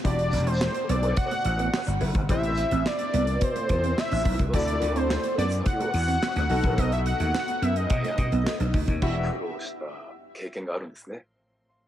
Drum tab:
CC |----------------|----------------|----------------|----------------|
HH |xxxx-xxxxxxx-xox|xxxx-xxxxxxx-xox|xxxx-xxxxxxx-xox|xxxx-xxxxxxx-xox|
CP |----x-------x---|----x-------x---|----x-------x---|----x-------x---|
SD |----o-------o---|----o-------o---|----o-------o---|----o-------o---|
BD |o-------o------o|o-------o-o---oo|o-------o------o|o-------o-o---oo|

CC |x---------------|
HH |----------------|
CP |----------------|
SD |----------------|
BD |o---------------|